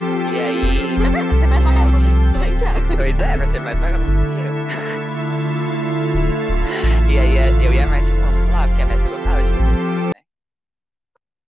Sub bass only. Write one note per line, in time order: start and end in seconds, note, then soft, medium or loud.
0.62 0.78 F1 medium
0.97 1.12 F1 medium
1.31 2.32 C2 loud
2.35 3.35 D1 loud
3.38 3.54 D1 medium
3.73 4.03 D1 medium
4.07 4.23 G1 medium
6.14 6.30 D1 medium
6.48 6.64 D1 medium
6.83 7.83 A1 medium
7.86 8.87 F1 loud
8.90 9.06 F1 medium
9.25 9.55 F1 medium
9.59 9.75 A1 medium